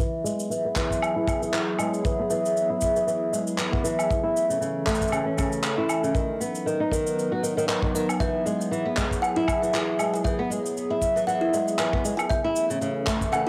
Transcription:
0.00 E3 F#3 B3 E4 G#4, cabasa
0.24 G#3, cabasa
0.40 cabasa
0.50 E3, cabasa
0.65 B3
0.76 E3, kick, clap, cabasa
0.91 kick, cabasa
1.02 cabasa, low woodblock
1.16 E4
1.27 kick, cabasa, low woodblock
1.42 E3, cabasa
1.53 E3, clap, cabasa
1.79 G#3, cabasa, low woodblock
1.94 cabasa
2.05 E3, kick, cabasa
2.19 B3
2.30 E3, cabasa
2.45 cabasa
2.57 cabasa
2.70 E4
2.81 kick, cabasa
2.96 E3, cabasa
3.07 E3, cabasa
3.33 G#3, cabasa
3.47 cabasa
3.58 E3, clap, cabasa
3.72 B3, kick
3.83 E3, cabasa
3.99 cabasa, low woodblock
4.10 E3 A3 C#4 A4, kick, cabasa
4.23 E4
4.37 cabasa
4.49 C#3, cabasa
4.61 C#3, cabasa
4.86 A3, kick, clap, cabasa
4.95 cabasa
5.01 kick, cabasa
5.08 C#3, cabasa
5.12 cabasa, low woodblock
5.26 C#4
5.37 C#3, kick, cabasa, low woodblock
5.52 cabasa
5.64 clap, cabasa
5.78 E4
5.89 cabasa, low woodblock
6.03 C#3, cabasa
6.15 D#3 F#3 B3 D#4 B4, kick, cabasa
6.40 B3, cabasa
6.55 cabasa
6.66 D#3, cabasa
6.80 D#4
6.92 D#3, kick, cabasa
7.07 cabasa
7.19 cabasa
7.32 F#4
7.43 D#3, cabasa
7.57 D#3, cabasa
7.68 D#3, clap, cabasa
7.82 D#3, kick
7.95 D#3, cabasa
8.09 cabasa, low woodblock
8.20 E3 E4 G#4 E5, kick, cabasa
8.46 G#3, cabasa
8.61 cabasa
8.71 E3, cabasa
8.85 B3
8.96 G#3, kick, clap, cabasa
9.11 kick, cabasa
9.22 F#5, cabasa, low woodblock
9.36 E4
9.48 kick, cabasa, low woodblock
9.62 E3, cabasa
9.73 E3 G#5, clap, cabasa
9.99 G#3, cabasa, low woodblock
10.14 G#5, cabasa
10.24 E3 E5, kick, cabasa
10.39 B3
10.50 G#3, cabasa
10.66 cabasa
10.77 cabasa
10.90 E4
11.02 kick, cabasa
11.16 E3, cabasa
11.27 E3 F#5, cabasa
11.41 E4
11.53 G#3, cabasa
11.68 cabasa
11.78 E3 G#5, clap, cabasa
11.93 B3, kick
12.05 G#3, cabasa
12.17 G#5, cabasa, low woodblock
12.30 E3 A3 C#4 A4 E5, kick, cabasa
12.44 E4
12.56 cabasa
12.70 C#3, cabasa
12.81 C#3, cabasa
13.06 A3, kick, clap, cabasa
13.21 kick, cabasa
13.32 C#3 F#5, cabasa, low woodblock

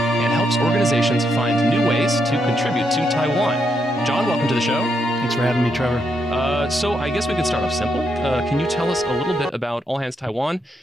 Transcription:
Already playing: A#2 F4 D5 A#5
0.28 D4
0.68 D5 F5
1.10 A#4
1.49 D4 D5
1.91 C#4
2.32 B2 B4 F#5
2.74 C#5
3.13 D#5
3.56 G#5
3.96 A#2 D4 D5 A#5
4.40 D#4 A#4
4.83 F4
5.29 G#4 F5
5.75 D#2 F#4 D#5
6.68 F#4
8.07 G#4
8.54 G#4 A#4
9.43 F#3 F#4 C#5 F#5

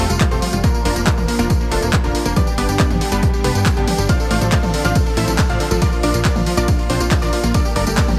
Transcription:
Already playing: G3 A3 F4
0.10 F1 G3 F4 F5, closed hi-hat, tambourine
0.20 A3 F4 F5, kick, clap, closed hi-hat
0.31 F1 C3 C4 G4 A4 C5 C6, closed hi-hat, tambourine
0.42 F3 F4 F5, open hi-hat
0.53 F1 G3 F4 F5, tambourine
0.64 D3 F3 A#3 D4 F4 A#4 A#5, kick, closed hi-hat, tambourine
0.74 A#3 A#4, tambourine
0.85 F1 A#3 D4 F4 A#4 A#5, open hi-hat
0.96 F1 A#3 A#4, closed hi-hat, tambourine
1.07 A#3 D4 F4 A#4 A#5, kick, clap, closed hi-hat, tambourine
1.18 F1 D3 A#3 A#4, mid tom, tambourine
1.28 F3 A#3 A#4, open hi-hat
1.39 F1 A#3 D4 F4 A#4 A#5, tambourine
1.50 D3 A#3 A#4, kick, closed hi-hat, tambourine
1.61 A#3 A#4, tambourine
1.71 F1 A3 D4 F4 A4 A5, open hi-hat
1.82 F1 A#3 A#4, closed hi-hat, tambourine
1.93 A#3 D4 A#4, kick, clap, closed hi-hat, tambourine
2.04 F1 D3 A#3 D4 F4 A#4 A#5, closed hi-hat, tambourine
2.15 F3 A#3 A#4, open hi-hat
2.25 F1 A#3 A#4, closed hi-hat, tambourine
2.36 B2 G3 B3 D4 G4 B4 D5 D6, kick, closed hi-hat, mid tom, tambourine
2.47 G4 G5, closed hi-hat, tambourine
2.58 G1 B3 D4 G4 B4 D5 D6, open hi-hat
2.69 G1 G3 G4 G5, closed hi-hat, tambourine
2.79 B3 D4 G4 B4 D5 D6, kick, clap, closed hi-hat, tambourine
2.90 G1 B2 G4 G5, closed hi-hat, mid tom, tambourine
3.01 D3 G4 G5, open hi-hat
3.12 G1 G3 B3 D4 G4 B4 B5, closed hi-hat, tambourine
3.23 B2 G4 G5, kick, closed hi-hat, tambourine
3.34 G4 G5, tambourine
3.44 F1 B3 D4 G4 B4 B5, open hi-hat
3.55 G2 G3 G4 G5, closed hi-hat, tambourine
3.66 B3 G4 G5, kick, clap, closed hi-hat, tambourine
3.77 G1 B2 G3 B3 D4 G4 G5, closed hi-hat, tambourine
3.88 D3 G4 G5, open hi-hat, mid tom
3.98 G1 G3 G4 G5, closed hi-hat, tambourine
4.09 C3 F3 C4 F4 C5 D5 F5 F6, kick, closed hi-hat, ride, tambourine
4.20 A4 A5, tambourine
4.31 A1 A3 F4 C5 D5 F5 F6, open hi-hat
4.41 A1 F3 A4 A5, closed hi-hat, tambourine
4.52 A3 F4 C5 D5 F5 F6, kick, clap, closed hi-hat, ride, tambourine
4.63 A1 C3 A4 A5, mid tom, tambourine
4.74 D3 A4 A5, open hi-hat
4.85 A1 F3 F4 C5 D5 F5 F6, closed hi-hat, tambourine
4.95 C3 A4 A5, kick, closed hi-hat, ride, tambourine
5.06 A4 A5, tambourine
5.17 A1 A3 E4 A4 C5 E5 E6, open hi-hat
5.28 A1 F3 A4 A5, closed hi-hat, tambourine
5.39 A3 A4 A5, kick, clap, closed hi-hat, ride, tambourine
5.49 A1 C3 F4 C5 D5 F5 F6, closed hi-hat, tambourine
5.60 D3 A4 A5, open hi-hat
5.71 A1 F3 A4 A5, closed hi-hat, tambourine
5.82 D3 A#3 D4 F4 A#4 D5 D6, kick, closed hi-hat, mid tom, ride, tambourine
5.93 F4 F5, tambourine
6.03 A#1 D4 F4 A#4 D5 D6, open hi-hat
6.14 A#1 A#3 F4 F5, closed hi-hat, tambourine
6.25 D4 F4 A#4 D5 D6, kick, clap, closed hi-hat, ride, tambourine
6.36 A#1 D3 F4 F5, mid tom, tambourine
6.46 F3 F4 F5, open hi-hat
6.57 A#1 A#3 D4 F4 A#4 D5 D6, closed hi-hat, tambourine
6.68 D3 F5, kick, closed hi-hat, ride, tambourine
6.79 F4 F5, tambourine
6.90 A#1 C4 D4 F4 C5 C6, open hi-hat
7.00 A#1 A#3 F4 F5, closed hi-hat, tambourine
7.11 D4 F4 F5, kick, clap, closed hi-hat, ride, tambourine
7.22 A#1 D3 D4 F4 A#4 D5 D6, closed hi-hat, tambourine
7.33 F3 F4 F5, open hi-hat
7.43 A#1 A#3 F4 F5, closed hi-hat, tambourine
7.54 D3 G3 A3 D4 A4 A#4 D5 D6, kick, closed hi-hat, ride, tambourine
7.65 G4 G5, tambourine
7.76 G1 A#3 D4 A4 A#4 D5 D6, open hi-hat
7.87 G1 A3 G4 G5, closed hi-hat, tambourine
7.97 A#3 D4 A4 A#4 D5 D6, kick, clap, closed hi-hat, ride, tambourine
8.08 G1 D3 G4 G5, mid tom, tambourine

